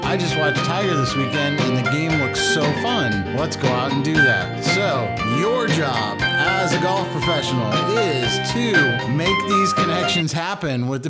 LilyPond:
<<
  \new Staff \with { instrumentName = "Mandolin" } { \time 4/4 \key c \dorian \tempo 4 = 117 r8 g''8 ees''8 ees''8 d''8 c''8 d''8 f''8 | f''8 g''8 bes''16 a''16 g''4. bes''8 bes''8 | g''8 f''8 f''4 d''4 bes''8 bes''8 | g''8 f''8 a''8 bes''8 c'''4 ees''8 f''8 |
g''8 bes''8 g''8 bes''8 c'''8 ees'''8 ees''8 f''8 | }
  \new Staff \with { instrumentName = "Twelve-string acoustic guitar" } { \time 4/4 \key c \dorian <c g c' ees' g'>8. <c' ees' g'>16 <c g c' ees' g'>16 <c' ees' g'>16 <g c' ees' g'>8. <c' ees' g'>16 <g c' ees' g'>8 <c g c' ees' g'>8 <g c' ees' g'>8 | <g, d g bes d' g'>8. <g bes d' g'>16 <g, d g bes d' g'>16 <g bes d' g'>16 <g bes d' g'>8. <g bes d' g'>16 <g bes d' g'>8 <g, d g bes d' g'>8 <g bes d' g'>8 | <bes, d f bes d' g'>8. <f bes d' g'>16 <bes, d f bes d' g'>8 <f bes d' g'>8. <f bes d' g'>16 <f bes d' g'>8 <bes, d f bes d' g'>8 <f bes d' g'>8 | <f c' f' a'>8. <c' f' a'>16 <f c' f' a'>8 <f c' f' a'>8. <c' f' a'>16 <f c' f' a'>8 <f c' f' a'>8 <f c' f' a'>8 |
<c g c' ees' g'>8. <c' ees' g'>16 <c g c' ees' g'>8 <g c' ees' g'>8. <c' ees' g'>16 <g c' ees' g'>8 <c g c' ees' g'>16 <c' ees' g'>16 <g c' ees' g'>8 | }
  \new Staff \with { instrumentName = "Fingered electric bass" } { \clef bass \time 4/4 \key c \dorian c,4 c,8 c,8 g,4 c,4 | g,,8 g,,8 g,,4 g,,8 g,,8 a,,4 | bes,,4 bes,,8 bes,,8 f,4 g,,4 | f,,8 f,,8 f,,4 f,,8 f,,8 b,,4 |
c,4 c,8 c,8 g,4 g,4 | }
  \new DrumStaff \with { instrumentName = "Drums" } \drummode { \time 4/4 <hh bd>8 <hh bd>8 <hh sn>8 hh8 <hh bd>8 hh8 <hh sn>8 hh8 | <hh bd>8 <hh bd>8 <hh sn>8 hh8 <hh bd>8 <hh bd>8 <hh sn>8 hh8 | <hh bd>8 <hh bd>8 <hh sn>8 hh8 <hh bd>8 hh8 <hh sn>8 hh8 | <hh bd>8 <hh bd>8 <hh sn>8 hh8 <hh bd>8 hh8 <hh sn>8 hh8 |
<hh bd>8 <hh bd>8 <hh sn>8 hh8 <hh bd>8 hh8 <hh sn>8 hh8 | }
>>